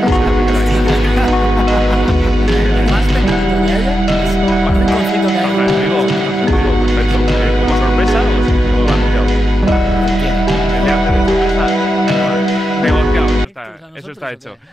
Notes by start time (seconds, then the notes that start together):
Already playing: E4
0.03 B3 G#4
0.07 G#1 G#3 D#4 B4 F#5, kick, ride
0.12 F#4
0.48 ride
0.71 snare
0.87 G#4, snare, ride
1.23 B3
1.28 G#1 D#4, ride
1.33 F#4
1.67 D#5, ride
2.08 G#1, kick, ride
2.48 G#4, snare, ride
2.88 snare, ride
3.09 snare, ride
3.23 G3 E4
3.27 E1 G3 E4 G4, snare, ride
3.33 F#5
3.68 ride
4.08 D#5, snare, ride
4.29 ride
4.43 G3
4.48 E1 E4, ride
4.52 F#5
4.69 kick
4.88 G4, ride
5.09 ride
5.28 ride
5.44 G3
5.49 E4
5.54 G4
5.68 G4, snare, ride
6.08 snare, ride
6.43 G#3 B3 G#4 B4
6.48 G#1 D#4, kick, ride
6.53 F#4
6.88 ride
7.11 snare
7.27 D#5, snare, ride
7.63 B3
7.67 G#1 D#4, ride
7.72 F#4
8.08 G#4, ride
8.48 G#1, kick, ride
8.88 G#4, snare, ride
9.28 ride
9.63 G3
9.67 E1 G3 E4 D#5 F#5, kick, ride
9.72 F#5
10.08 ride
10.47 G4, snare, ride
10.69 ride
10.83 G3
10.88 E1 E4, ride
10.92 F#5
11.09 kick
11.28 G4, ride
11.49 ride
11.68 ride
12.07 D#5, snare, ride
12.48 ride
12.83 B3
12.87 G#1 G#3 D#4 G#4 B4 F#5, kick, ride
12.92 F#4
13.28 ride